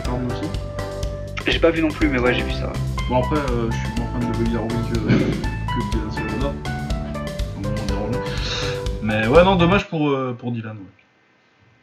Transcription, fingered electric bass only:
X:1
M:4/4
L:1/8
Q:1/4=123
K:Gmix
V:1 name="Fingered electric bass" clef=bass
G,,, G,,,2 G,,,3 G,,,2 | C,, C,,2 C,,3 C,,2 | A,,, A,,,2 A,,,3 A,,,2 | D,, D,,2 D,,3 _A,,,2 |
G,,, G,,,2 G,,,3 B,,,2 |]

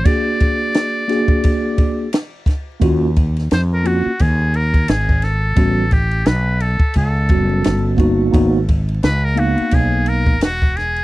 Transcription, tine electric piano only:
X:1
M:4/4
L:1/8
Q:"Swing 16ths" 1/4=87
K:Bbm
V:1 name="Tine electric piano"
[B,=D^FA]3 [B,DFA]3 z2 | [B,DFG] z2 [B,DFG] z4 | [=G,=B,^C^F] z4 [G,B,CF]2 [_B,=B,EF] | [B,_CEG] z2 [B,CEf]3 z2 |]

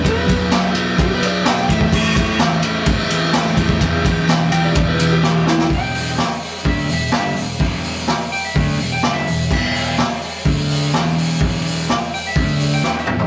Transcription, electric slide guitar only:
X:1
M:4/4
L:1/16
Q:1/4=127
K:Alyd
V:1 name="Electric slide guitar"
B4 z4 =G B =d2 =g2 e2- | e8- e2 z6 | z6 =g =d2 B2 =G2 G E2 | =g8 e2 e2 e2 z2 |
z6 =g e4 g2 e3 | e12 z4 | z6 =g e4 g2 e3 |]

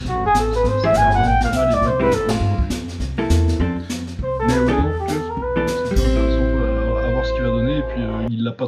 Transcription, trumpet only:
X:1
M:4/4
L:1/16
Q:"Swing" 1/4=203
K:Am
V:1 name="Trumpet"
^F2 ^G2 A2 B2 ^B2 e2 ^g2 ^f2 | g2 f2 e2 d2 c2 B2 A2 F2- | F2 z12 z2 | z8 c2 A2 B2 ^G2 |
A2 G2 A2 _B2 =B6- B z | c16- | c16 |]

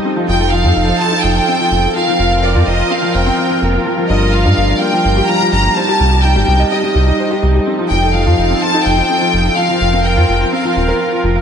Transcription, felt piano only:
X:1
M:4/4
L:1/16
Q:1/4=126
K:Fmix
V:1 name="Felt piano"
C F, F, A F, F, E c F E F, E C F, F, A | F, F, F f B F F, F C F, c C F, F, B, B | F, F, D B, F D F, D B, F, F, G F, F, D B, | c G G, G E G, G, e G, G, G E c G G, G |
C F, F, A F, F, E C F E F, E C F, F, A | F, F, F C B F F, F C F, F, B F F F, f |]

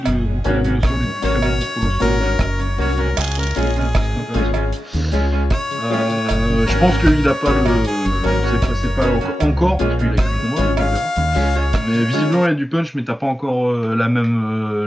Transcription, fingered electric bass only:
X:1
M:4/4
L:1/16
Q:1/4=77
K:Db
V:1 name="Fingered electric bass" clef=bass
G,,,2 A,,,2 B,,, z A,,,2 z G,,, A,,,2 G,,,2 C,,2 | D,,2 B,,,2 A,,, z A,,,2 z E,, D,,2 z4 | G,,,2 A,,,2 B,,, z A,,,2 z G,,, A,,,2 G,,,3 z | D,,2 B,,,2 A,,, z A,,,2 z E,, D,,2 z4 |]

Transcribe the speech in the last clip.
de beaucoup d'amener au sol et du très bon contrôle au sol, beaucoup en tout, c'était intéressant. Euh, je pense qu'il n'a pas le. C'est pas, c'est pas encore, parce qu'il a pris combat, hein, on verra. Mais visiblement, il y a du punch, mais t'as pas encore euh, la même, euh,